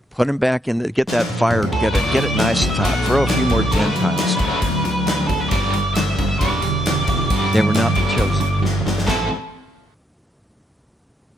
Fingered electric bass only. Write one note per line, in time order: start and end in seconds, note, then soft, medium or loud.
1.95 2.58 D2 medium
2.63 2.83 D2 medium
2.85 3.47 B1 medium
3.51 3.72 B1 medium
3.74 4.41 D3 medium
4.40 4.50 D2 medium
4.62 5.25 D2 medium
5.30 5.50 D2 medium
5.52 6.15 G1 medium
6.19 6.39 G1 medium
6.41 7.04 E1 medium
7.08 7.29 E1 medium
7.31 7.98 G2 loud
7.97 8.07 G1 medium
8.19 8.82 G1 loud
8.85 9.06 G1 medium
9.08 9.29 A1 medium